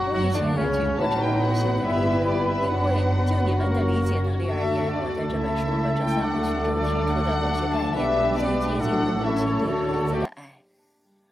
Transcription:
Already playing: F#1 F#2 F#3 F#4 F#5
0.13 F#1 F#2 F#3 F#4 F#5
0.35 D2 D3 D4 D5
0.56 C#2 C#3 C#4 C#5
0.99 A1 A2 F#3 B3 D#4 F#4 B4 A5 B5
1.21 G5
1.43 B3 D#4 F#5
1.85 G1 G2 G3 B3 E4 G4 E5
2.29 D5
2.50 E5
2.72 F#1 F#2 F#3 B3 D4 F#4 F#5
3.17 B3
3.60 A#3 C#4 F#4 A#4 C#6
4.04 C#4
4.48 D2 D3 A3 D4 F#4 A4 E5 A5
4.92 D5
5.37 C#2 C#3 A3 E4 E5
6.02 G5
6.23 D2 D3 F#3 D4 F#5 D6
6.67 D5
7.10 F#5
7.74 A5
7.95 B1 B2 G3 B3 D4 G4 B4 E5 D6
8.37 G3 D4 B4 D5 D6
8.79 A1 A2 F#3 A3 D4 A4 F#5 D6
9.23 A3 C#4 E4 A4 E5 C#6
9.45 C#5
9.67 D2 D3 A3 D4 F#4 A4 C#5 A5
10.11 A3 F#4 G4 D5 A5

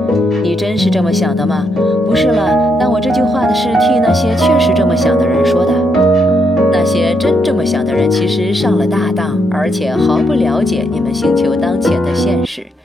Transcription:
Already playing: F#2 G#3 A#3 A#4 C#5 D#5 F#5
0.09 G#2 G#4 B4
0.42 G#3
0.77 F#3
1.10 G#3
1.42 F#3
1.76 G#3 A#4 C#5
2.11 D#2 A#4 D#5
2.47 A#3 D#5 G#5
2.80 G#3
3.10 A#3 D#5 F#5
3.42 G#3 F5 G#5
3.75 A#3 D#5 F#5
4.07 F2 C#5 F5
4.39 B3 D#5 B5
4.72 A#3
5.01 B3 A#4 C#5
5.34 A#3 G#4 C#5
5.67 B3
5.94 F#2 A#4 D#5
6.28 A#3
6.57 G#3 A#4 C#5
6.92 A#3
7.23 G#3 F#4 A#4
7.59 A#3
7.92 G#2 F#4 A#4
8.28 G#3
8.60 F#3 D#4 G#4
8.95 G#3
9.31 F#3
9.64 G#3
9.96 D#2 A#3 F#4
10.30 A#3
10.61 G#3
10.92 A#3
11.22 G#3 C#4 A#4
11.55 A#3
11.85 F2 F4 B4
12.18 B3

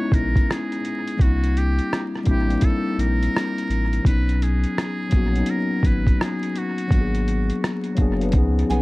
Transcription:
Already playing: G#3 B3 C#4 D#4 E4 C#5
0.12 A#1 A#4, kick, closed hi-hat
0.36 kick, closed hi-hat
0.50 G#4, cross-stick, closed hi-hat
0.72 closed hi-hat
0.85 closed hi-hat
1.08 closed hi-hat
1.17 C2 G3 A#3 C4, kick, closed hi-hat
1.21 D4 E4 F#4
1.44 closed hi-hat
1.57 G4, closed hi-hat
1.79 closed hi-hat
1.93 cross-stick, closed hi-hat
2.15 cross-stick
2.24 A1 G3 A#3 C4, kick, closed hi-hat
2.28 D4 E4 G4
2.47 G3 A#3 C4, closed hi-hat
2.52 D4 D#4
2.60 E4 A4, kick, closed hi-hat
2.98 A#1 A#4, closed hi-hat
3.23 closed hi-hat
3.36 cross-stick, closed hi-hat
3.58 closed hi-hat
3.70 A1, closed hi-hat
3.93 closed hi-hat
4.02 B1 F#3 B3, kick
4.06 C#4 D#4 B4, closed hi-hat
4.29 closed hi-hat
4.42 G#4, closed hi-hat
4.64 closed hi-hat
4.78 cross-stick, closed hi-hat
5.09 A#1 F#3 A#3 B3, kick, closed hi-hat
5.15 C#4 F#4
5.33 F#3 B3, closed hi-hat
5.38 C#4 D#4
5.46 A#4, closed hi-hat
5.83 G#1 B4, kick, closed hi-hat
6.07 kick, closed hi-hat
6.21 G#4, cross-stick, closed hi-hat
6.43 closed hi-hat
6.56 F#4, closed hi-hat
6.78 closed hi-hat
6.88 G#1 F#3 A#3 B3, kick
6.92 D4 F#4, closed hi-hat
7.01 G#4
7.15 closed hi-hat
7.28 closed hi-hat
7.50 closed hi-hat
7.64 cross-stick, closed hi-hat
7.84 closed hi-hat
7.95 F#1 F#3 A#3 B3, kick, closed hi-hat
8.00 D4 G#4
8.18 F#3 A#3 B3, closed hi-hat
8.24 D4 B4
8.31 C#2 F3 B3 C#4, kick, closed hi-hat
8.36 D#4 G#4
8.59 closed hi-hat
8.70 B1 B3 G#4, closed hi-hat

